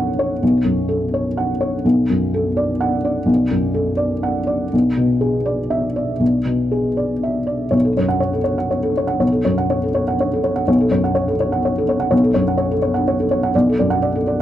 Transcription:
Already playing: B1 F#2 A4 C#5 F#5
0.19 C#5
0.43 B1
0.64 F#2
0.89 A4
1.14 C#5
1.37 F#5
1.61 C#5
1.85 B1
2.10 F#2
2.34 A4
2.57 D5
2.81 F#5
3.05 D5
3.26 B1
3.51 F#2
3.74 A4
3.97 D5
4.23 F#5
4.47 D5
4.73 B1
4.97 B2
5.21 G#4
5.46 D5
5.70 E5
5.96 D5
6.20 B1
6.45 B2
6.71 G#4
6.97 D5
7.23 E5
7.47 D5
7.71 B1 C#5
7.85 A4
7.97 F#2 C#5
8.08 F#5
8.20 C#5
8.33 A4
8.44 C#5
8.58 F#5
8.71 C#5
8.83 A4
8.97 C#5
9.07 F#5
9.19 B1 C#5
9.32 A4
9.45 F#2 C#5
9.58 F#5
9.70 C#5
9.83 A4
9.95 C#5
10.08 F#5
10.20 C#5
10.33 A4
10.44 C#5
10.56 F#5
10.68 B1 C#5
10.81 A4
10.91 F#2 C#5
11.04 F#5
11.15 C#5
11.28 A4
11.40 C#5
11.52 F#5
11.65 C#5
11.78 A4
11.89 C#5
12.00 F#5
12.11 B1 C#5
12.24 A4
12.34 F#2 C#5
12.48 F#5
12.57 C#5
12.71 A4
12.82 C#5
12.94 F#5
13.08 C#5
13.20 A4
13.31 C#5
13.43 F#5
13.55 B1 D5
13.69 A4
13.79 F#2 D5
13.90 F#5
14.02 D5
14.15 A4
14.27 D5

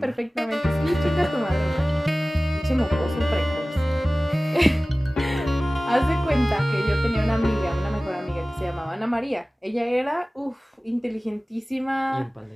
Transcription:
0.38 D#4
0.52 D4
0.63 D#2 D#3 A#3 G4 A#4 D5
0.92 D#2 D4
1.49 D#2 C4
1.77 D#2 D4
2.05 D#3 D#4
2.34 D#2
2.62 D2 D#4
2.78 D4
2.90 D#2 D#3 A#3 G4 C5 D5
3.19 D#2 D4
3.75 D#2 C4
4.04 D#2 D4
4.32 D#3 D#4
4.61 D#2
4.89 C2
5.16 C#2 C#3 C#4 F4 G#4 A#4
5.46 C#2 C#4
5.61 F4
5.75 F4
6.02 C#2
6.30 C#2 G#4
6.58 C#3 A#4
6.87 C#2
7.15 C2 D#4
7.30 C#4
7.42 C#2 C#3 C#4 F4 G#4 A#4
7.71 C#2
8.01 D#4
8.28 C#2 F4
8.56 C#2
8.85 C#3
9.13 C#2
9.41 C2

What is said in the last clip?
perfectamente. Sí, chinga tu madre, Omar. Pinche mocoso precoz. Haz de cuenta que yo tenía una amiga, una mejor amiga que se llamaba Ana María. Ella era, uff, inteligentísima,